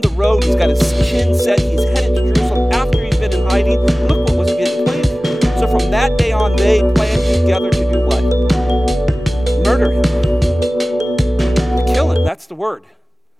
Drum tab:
HH |x-x-o-x-x-x-x-x-|xxx-x-xxx-x-x-x-|x-x-o-x-x-x-x-x-|xxx-x-xxx-x-x-x-|
SD |----o-------o---|----o----o-oo---|----o-------o---|----o------oo---|
BD |o----o--o------o|o----oo---o-----|o----o--o------o|o----oo---o-----|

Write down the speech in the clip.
the road. He's got his chin set. He's headed to Jerusalem after he's been in hiding. Look what was getting planned here. So from that day on, they planned together to do what? Murder him. To kill him, that's the word.